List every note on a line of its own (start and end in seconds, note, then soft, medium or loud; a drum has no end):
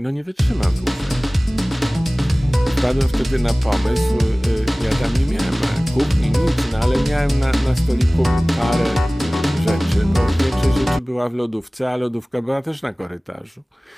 0.39 0.94 B1 medium
0.39 kick loud
0.39 ride medium
0.39 shaker soft
0.52 0.98 B2 medium
0.63 kick loud
0.63 ride medium
0.63 shaker medium
0.76 shaker soft
0.87 snare loud
0.87 ride medium
0.87 shaker soft
1.00 1.60 F#1 loud
1.00 snare soft
1.00 shaker soft
1.10 1.19 B2 medium
1.10 snare soft
1.10 ride medium
1.10 shaker medium
1.23 snare medium
1.23 shaker soft
1.34 kick loud
1.34 ride medium
1.34 shaker soft
1.47 1.57 A3 medium
1.47 shaker soft
1.58 2.01 B1 medium
1.58 1.67 F#3 medium
1.58 snare medium
1.58 ride medium
1.58 shaker medium
1.71 snare soft
1.71 shaker soft
1.82 1.94 A2 medium
1.82 snare loud
1.82 ride medium
1.82 shaker soft
1.95 2.05 E3 loud
1.95 ride soft
1.95 shaker soft
2.06 2.85 B1 loud
2.06 2.15 B2 medium
2.06 ride medium
2.06 shaker medium
2.19 2.41 D3 medium
2.19 snare soft
2.19 shaker soft
2.30 kick loud
2.30 ride medium
2.30 shaker soft
2.42 2.50 D3 medium
2.53 2.67 B4 medium
2.53 kick medium
2.53 ride medium
2.53 shaker medium
2.66 snare medium
2.66 shaker soft
2.77 snare loud
2.77 ride medium
2.77 shaker soft
2.90 3.20 F#1 loud
2.90 ride soft
2.90 shaker soft
3.01 kick medium
3.01 ride medium
3.01 shaker medium
3.14 3.24 A3 medium
3.14 snare medium
3.14 shaker soft
3.25 3.50 F#1 medium
3.25 3.34 B2 medium
3.25 ride medium
3.25 shaker soft
3.38 3.45 D3 medium
3.38 shaker soft
3.48 3.92 B1 loud
3.48 3.58 B2 loud
3.48 ride medium
3.48 shaker medium
3.61 ride soft
3.61 shaker soft
3.72 3.78 A3 medium
3.72 snare loud
3.72 ride medium
3.72 shaker soft
3.85 3.96 B2 loud
3.85 4.20 A4 loud
3.85 shaker soft
3.96 4.14 B1 medium
3.96 4.02 E3 medium
3.96 ride medium
3.96 shaker medium
4.09 4.20 A3 medium
4.09 shaker soft
4.20 4.75 B1 loud
4.20 kick loud
4.20 ride medium
4.20 shaker soft
4.33 4.80 B2 medium
4.44 kick medium
4.44 ride medium
4.44 shaker medium
4.57 shaker soft
4.67 snare loud
4.67 ride medium
4.67 shaker soft
4.80 5.41 F#1 medium
4.80 snare soft
4.80 shaker soft
4.91 5.01 B2 loud
4.91 snare loud
4.91 ride medium
4.91 shaker medium
5.04 snare medium
5.04 shaker soft
5.15 kick loud
5.15 ride medium
5.15 shaker soft
5.28 5.38 A3 medium
5.28 shaker soft
5.39 5.82 B1 medium
5.39 5.48 F#3 medium
5.39 snare medium
5.39 ride medium
5.39 shaker medium
5.52 snare soft
5.52 shaker soft
5.63 5.75 A2 medium
5.63 snare loud
5.63 ride medium
5.63 shaker soft
5.76 5.86 E3 medium
5.76 ride soft
5.76 shaker soft
5.87 6.65 B1 loud
5.87 5.96 B2 loud
5.87 ride medium
5.87 shaker medium
6.00 6.22 D3 medium
6.00 snare medium
6.00 shaker soft
6.11 kick loud
6.11 ride medium
6.11 shaker soft
6.23 6.31 D3 medium
6.23 shaker soft
6.34 6.48 B4 medium
6.34 kick medium
6.34 ride medium
6.34 shaker medium
6.47 snare medium
6.47 shaker soft
6.58 snare loud
6.58 ride medium
6.58 shaker soft
6.71 7.01 F#1 loud
6.71 ride soft
6.71 shaker soft
6.82 6.90 B4 medium
6.82 kick medium
6.82 ride medium
6.82 shaker medium
6.95 7.05 A3 medium
6.95 7.02 B4 medium
6.95 snare soft
6.95 shaker soft
7.06 7.31 F#1 medium
7.06 7.15 B2 medium
7.06 ride medium
7.06 shaker soft
7.18 7.26 D3 medium
7.18 shaker soft
7.29 7.72 B1 loud
7.29 7.38 B2 loud
7.29 ride medium
7.29 shaker medium
7.42 ride soft
7.42 shaker soft
7.53 7.59 A3 medium
7.53 snare loud
7.53 ride medium
7.53 shaker soft
7.66 7.77 B2 loud
7.66 shaker soft
7.77 7.95 B1 loud
7.77 7.83 E3 medium
7.77 ride medium
7.77 shaker medium
7.90 8.00 A3 medium
7.90 shaker soft
8.01 8.56 E2 loud
8.01 kick loud
8.01 ride medium
8.01 shaker soft
8.14 8.60 E3 medium
8.25 8.38 G3 medium
8.25 8.38 B3 medium
8.25 8.38 D4 medium
8.25 8.38 F#4 loud
8.25 kick medium
8.25 ride medium
8.25 shaker medium
8.38 shaker soft
8.49 snare loud
8.49 ride medium
8.49 shaker soft
8.61 9.21 B1 loud
8.61 8.94 G3 medium
8.61 8.94 B3 medium
8.61 8.94 D4 medium
8.61 8.94 F#4 medium
8.61 snare soft
8.61 shaker soft
8.72 8.81 E3 loud
8.72 snare soft
8.72 ride medium
8.72 shaker medium
8.85 snare medium
8.85 shaker soft
8.96 9.04 G3 medium
8.96 9.04 B3 medium
8.96 9.04 D4 medium
8.96 9.04 F#4 loud
8.96 kick loud
8.96 ride medium
8.96 shaker soft
9.09 9.19 D4 medium
9.09 shaker soft
9.20 9.63 E2 medium
9.20 9.29 B3 medium
9.20 snare medium
9.20 ride medium
9.20 shaker medium
9.33 9.40 G3 medium
9.33 9.40 B3 medium
9.33 9.40 D4 medium
9.33 9.40 F#4 medium
9.33 snare soft
9.33 shaker soft
9.44 9.56 D3 loud
9.44 snare loud
9.44 ride medium
9.44 shaker soft
9.57 9.66 E3 loud
9.57 ride soft
9.57 shaker soft
9.67 10.46 E2 loud
9.67 9.76 E3 medium
9.67 9.80 G3 medium
9.67 9.80 B3 medium
9.67 9.80 D4 medium
9.67 9.80 F#4 medium
9.67 ride medium
9.67 shaker medium
9.80 10.03 G3 medium
9.80 snare soft
9.80 shaker soft
9.91 kick loud
9.91 ride medium
9.91 shaker soft
10.04 10.12 G3 medium
10.15 10.28 G3 medium
10.15 10.28 B3 medium
10.15 10.28 D4 medium
10.15 10.28 F#4 loud
10.15 kick loud
10.15 ride medium
10.15 shaker medium
10.28 snare medium
10.28 shaker soft
10.39 snare loud
10.39 ride medium
10.39 shaker soft
10.52 10.82 B1 loud
10.52 10.84 G3 medium
10.52 10.84 B3 medium
10.52 10.84 D4 medium
10.52 10.84 F#4 medium
10.52 ride soft
10.52 shaker soft
10.63 kick medium
10.63 ride medium
10.63 shaker medium
10.76 10.86 D4 medium
10.76 snare medium
10.76 shaker soft
10.87 10.99 B1 medium
10.87 10.96 E3 medium
10.87 10.95 G3 medium
10.87 10.95 B3 medium
10.87 10.95 D4 medium
10.87 10.95 F#4 loud
10.87 ride medium
10.87 shaker soft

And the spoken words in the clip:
No nie wytrzymam dłużej. I wpadłem wtedy na pomysł, y, ja tam nie miałem kuchni, nic, no ale miałem na, na stoliku parę y, rzeczy, bo większość rzeczy była w lodówce, a lodówka była też na korytarzu.